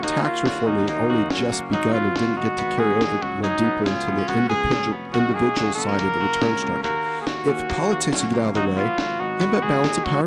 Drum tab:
HH |x-x-x-x-|x-x-x-x-|x-x-x-x-|x-x-x-x-|
SD |--o---o-|--o---o-|--o---o-|--o---o-|
BD |o-o-o-o-|o-o-o-oo|--o-o-o-|o-o-o-o-|

HH |x-x-x-x-|x-x-x-x-|
SD |--o---o-|--o---o-|
BD |o-o-o-o-|o-o-o-oo|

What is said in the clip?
tax reform that had only just begun and didn't get to carry over more deeply into the individual individual side of the return structure. If politics could get out of the way, and but balance of power